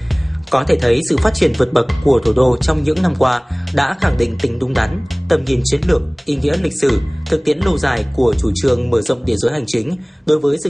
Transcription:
0.11 D#2, kick, closed hi-hat
0.47 closed hi-hat
0.65 D#2
0.82 closed hi-hat
1.17 D#2, kick, cross-stick, closed hi-hat
1.54 closed hi-hat
1.88 D#2, kick, cross-stick, closed hi-hat
2.24 C#2, closed hi-hat
2.61 F2, kick, closed hi-hat
2.95 F2, closed hi-hat
3.32 closed hi-hat
3.51 F2
3.67 closed hi-hat
4.02 F2, kick, cross-stick, closed hi-hat
4.40 closed hi-hat
4.75 F2, kick, cross-stick, closed hi-hat
5.10 F2, closed hi-hat
5.47 C2, closed hi-hat
5.83 D#2, kick, closed hi-hat
6.18 closed hi-hat
6.38 D#2
6.54 closed hi-hat
6.89 D#2, kick, cross-stick, closed hi-hat
7.26 closed hi-hat
7.61 D#2, kick, cross-stick, closed hi-hat
7.97 C#2, closed hi-hat
8.33 F2, kick, closed hi-hat
8.67 F2, closed hi-hat
9.06 closed hi-hat
9.24 F2

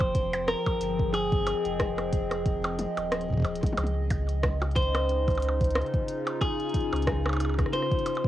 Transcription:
Already playing: F1 F3 A#3 C4 F4 C5 G5
0.00 kick, closed hi-hat, percussion blips
0.08 G#4
0.15 kick, closed hi-hat
0.33 closed hi-hat, percussion blips
0.48 A#4, cross-stick, closed hi-hat
0.66 D#5, kick, closed hi-hat, percussion blips
0.81 G1, closed hi-hat
0.99 kick
1.14 G#4, closed hi-hat, percussion blips
1.32 kick, closed hi-hat
1.47 closed hi-hat, percussion blips
1.65 F1, closed hi-hat
1.80 kick, cross-stick, closed hi-hat, high tom
1.98 cross-stick, closed hi-hat, percussion blips
2.13 kick, closed hi-hat
2.31 cross-stick, closed hi-hat, percussion blips
2.46 kick, closed hi-hat
2.64 closed hi-hat, percussion blips
2.79 closed hi-hat, high tom
2.97 D#1, closed hi-hat, percussion blips
3.12 cross-stick, closed hi-hat
3.21 closed hi-hat
3.30 kick
3.33 kick
3.37 kick
3.40 kick
3.42 kick, closed hi-hat, percussion blips
3.56 closed hi-hat
3.63 kick, closed hi-hat, high tom
3.67 closed hi-hat
3.73 high tom
3.78 C#2 C#3, closed hi-hat, percussion blips
3.84 closed hi-hat, high tom
4.05 C#4
4.11 kick, closed hi-hat, percussion blips
4.25 D#4, closed hi-hat
4.43 kick, cross-stick, closed hi-hat, high tom
4.62 cross-stick, closed hi-hat, percussion blips
4.72 closed hi-hat
4.76 C5, kick, closed hi-hat
4.83 closed hi-hat
4.95 cross-stick, closed hi-hat, percussion blips
5.09 closed hi-hat
5.28 kick, closed hi-hat, percussion blips
5.30 closed hi-hat
5.35 closed hi-hat
5.38 F4, closed hi-hat, percussion blips
5.40 closed hi-hat
5.42 closed hi-hat
5.49 percussion blips
5.61 kick, closed hi-hat
5.64 closed hi-hat
5.71 closed hi-hat
5.75 cross-stick, closed hi-hat, percussion blips
5.82 closed hi-hat
5.86 closed hi-hat
5.94 kick, closed hi-hat
6.08 closed hi-hat
6.27 closed hi-hat, percussion blips
6.41 G#4, kick, closed hi-hat, percussion blips
6.60 closed hi-hat
6.69 closed hi-hat
6.74 kick, closed hi-hat
6.80 closed hi-hat
6.93 C#2, closed hi-hat, percussion blips
6.96 closed hi-hat
7.02 closed hi-hat
7.07 kick, cross-stick, closed hi-hat, high tom
7.26 cross-stick, percussion blips
7.29 closed hi-hat, percussion blips
7.33 percussion blips
7.37 closed hi-hat, percussion blips
7.40 percussion blips
7.45 percussion blips
7.49 percussion blips
7.54 percussion blips
7.59 kick, cross-stick, closed hi-hat, percussion blips
7.66 cross-stick
7.73 C5, cross-stick, closed hi-hat
7.82 cross-stick
7.92 kick, closed hi-hat
7.99 closed hi-hat
8.06 closed hi-hat, percussion blips
8.15 closed hi-hat, percussion blips

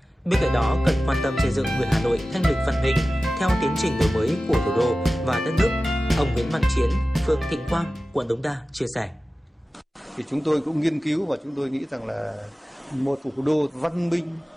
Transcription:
0.34 C2 C3 C4 G4 C5 E5, kick, snare
0.61 snare
0.87 E3, kick, snare, hi-hat pedal
1.12 E4 D5, snare
1.38 G1 G2 A3 E5, kick, snare
1.64 E4 G5, snare
1.92 E3, kick, snare, hi-hat pedal
2.18 C4, snare
2.31 snare
2.44 C2 C3 C4 E5, kick, snare
2.71 snare
2.84 E5
2.96 E3, kick, snare, hi-hat pedal
3.23 E4 C5, snare
3.48 D2 G2 A3 A4, kick, snare
3.75 E4, snare
4.01 E2 E3, kick, snare, hi-hat pedal
4.27 C4, snare
4.53 F2 C4 G4 C5 F5, kick, snare
4.79 A4, snare
5.05 F3, kick, snare, hi-hat pedal
5.32 F4 D5, snare
5.57 C2 C3 A3 E5, kick, snare
5.84 F4 F5, snare
6.10 A2, kick, snare, hi-hat pedal
6.37 B2, snare
6.49 snare
6.63 C2 C3 C4 C5, kick, snare
6.89 snare
7.15 E3 A4 C5 F5, kick, snare, hi-hat pedal
7.37 G4 E5
7.41 E4 D5, snare
7.68 G2 G3 C5, kick, snare
7.94 E4, snare
8.20 E3, kick, snare, hi-hat pedal
8.47 C4, snare

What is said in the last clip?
Bên cạnh đó cần quan tâm xây dựng người Hà Nội thanh lịch văn minh theo tiến trình đổi mới của thủ đô và đất nước Ông Nguyễn Văn Chiến, phường Thịnh Quang, quận Đống Đa chia sẻ. Thì chúng tôi cũng nghiên cứu và chúng tôi nghĩ rằng là một thủ đô văn minh,